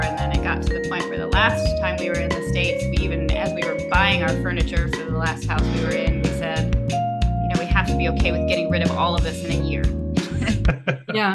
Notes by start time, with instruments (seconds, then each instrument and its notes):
Already playing: tine electric piano C5 D#5 F5 G5 G#5 A#5
0.02 tine electric piano G#5, closed hi-hat, muted conga, low conga
0.17 fingered electric bass C#2, tine electric piano C5 F5, closed hi-hat
0.32 fingered electric bass D#2, tine electric piano F#3 C#4 D#4 F4, kick, closed hi-hat, muted conga
0.38 tine electric piano G3 A#4
0.67 kick, closed hi-hat, muted conga
0.71 vibraphone A#4
0.84 closed hi-hat, high conga
1.00 cross-stick, closed hi-hat
1.17 muted fingered electric bass stroke, high conga
1.32 fingered electric bass G2, kick, closed hi-hat, low conga
1.36 vibraphone D#5
1.49 closed hi-hat, low conga
1.65 fingered electric bass D#2, kick, closed hi-hat, muted conga, high conga
1.98 tine electric piano G3 C#4 D#4 F4 A#4, vibraphone C#5, closed hi-hat
2.14 fingered electric bass D#2, closed hi-hat, high conga
2.30 muted fingered electric bass stroke, cross-stick, closed hi-hat, muted conga
2.35 vibraphone A#4
2.46 fingered electric bass C2, high conga
2.60 vibraphone C5
2.64 closed hi-hat, muted conga, low conga
2.69 vibraphone C#5
2.79 fingered electric bass C2, closed hi-hat
2.95 fingered electric bass C#2, tine electric piano G#3 C#4 D#4 F4, kick, closed hi-hat, muted conga
3.00 tine electric piano A#4
3.29 kick, closed hi-hat, muted conga
3.33 vibraphone D#5
3.46 closed hi-hat, high conga
3.57 vibraphone C5
3.61 cross-stick, closed hi-hat, muted conga
3.66 vibraphone C#5
3.78 muted fingered electric bass stroke, closed hi-hat, high conga
3.89 vibraphone C#5
3.94 fingered electric bass F2, kick, closed hi-hat, muted conga, low conga
3.98 vibraphone C5
4.11 closed hi-hat, low conga
4.25 fingered electric bass A#1, tine electric piano G#3 C4 C#4, closed hi-hat, high conga
4.29 tine electric piano F4 A#4, vibraphone A#4
4.60 kick, closed hi-hat, muted conga
4.76 fingered electric bass C2, kick, closed hi-hat, high conga
4.93 cross-stick, closed hi-hat
5.09 fingered electric bass A#1, high conga
5.26 closed hi-hat, muted conga, low conga
5.42 fingered electric bass G#1, closed hi-hat
5.56 fingered electric bass A#1, tine electric piano G#3 A#3 C#4, kick, crash, muted conga
5.60 tine electric piano F4 A#4
5.75 snare
5.86 vibraphone C5
5.91 vibraphone C#5, closed hi-hat, muted conga
6.07 fingered electric bass C2, kick, high conga
6.24 snare, closed hi-hat
6.40 high conga
6.56 fingered electric bass A#1, closed hi-hat, muted conga, low conga
6.73 fingered electric bass A#2, kick
6.88 closed hi-hat, muted conga, high conga
6.92 vibraphone F5
7.21 fingered electric bass A#1, kick, closed hi-hat, muted conga
7.37 high conga
7.55 snare, closed hi-hat
7.70 fingered electric bass A#1, kick, high conga
7.87 fingered electric bass C#2, tine electric piano G#3 C4 C#4 F4 A#4, closed hi-hat, muted conga, low conga
8.17 fingered electric bass D#2, tine electric piano G3 A#3 C#4, kick, closed hi-hat, muted conga
8.21 tine electric piano F4 A4, vibraphone D#5
8.29 tine electric piano A#4
8.52 closed hi-hat, muted conga
8.69 fingered electric bass F2, high conga
8.85 snare, closed hi-hat, muted conga
8.89 vibraphone C#5
9.02 high conga
9.17 kick, open hi-hat, muted conga, low conga
9.48 fingered electric bass C#2, tine electric piano G#3 C#4 D#4, closed hi-hat, muted conga, high conga
9.53 tine electric piano F4 B4
9.60 tine electric piano C#5
9.83 fingered electric bass D#2, kick, closed hi-hat, muted conga
9.99 high conga
10.16 snare, closed hi-hat, muted conga
10.31 fingered electric bass F1, high conga
10.50 fingered electric bass G#1, closed hi-hat, muted conga, low conga
10.65 kick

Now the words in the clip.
And then it got to the point where the last time we were in the states we even as we were buying our furniture for the last house we were in we said you know we have to be okay with getting rid of all of this in a year. Yeah.